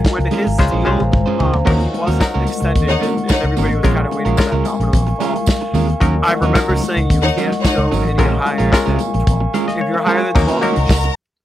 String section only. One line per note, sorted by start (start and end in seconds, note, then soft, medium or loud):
2.89 3.01 D#4 loud
2.89 3.01 C#5 medium
2.89 3.01 F#5 loud
3.29 3.53 D#4 medium
3.29 3.53 C#5 medium
3.29 3.53 F#5 medium
7.23 7.35 D#4 loud
7.23 7.35 C#5 loud
7.23 7.35 F#5 loud
7.64 7.87 D#4 medium
7.64 7.87 C#5 medium
7.64 7.87 F#5 loud
10.36 11.16 A#4 loud
10.36 11.16 A#5 loud